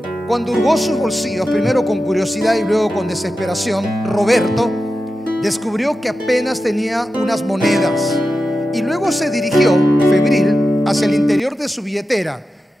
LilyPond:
\new Staff \with { instrumentName = "Nylon-string guitar" } { \time 4/4 \key d \mixolydian \tempo 4 = 63 << { d8 <a d' fis'>4 d'4 e'4.~ | e'8 <c' e' a'>4 e'4 a'4 c'8 | <e g d' e'>8 <g d' e'>4 d'8 <d a d' fis'>8 <a d' fis'>4 d'8 | } \\ { fis,2. fis,8 g,8 | a,1 | c2 d,2 | } >> }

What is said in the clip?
cuando hurgó sus bolsillos, primero con curiosidad y luego con desesperación, Roberto descubrió que apenas tenía unas monedas y luego se dirigió, febril, hacia el interior de su billetera